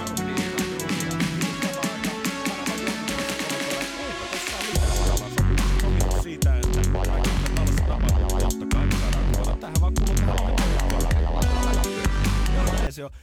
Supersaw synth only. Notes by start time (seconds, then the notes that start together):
0.17 F#3 F#4
0.79 E3 E4
1.42 C#4 C#5
1.84 A3 A4
2.25 C#4 C#5
2.67 A3 A4
3.09 C#4 C#5
3.50 C#4 C#5
11.42 B3 B4
11.84 G3 G4
12.46 F#3 F#4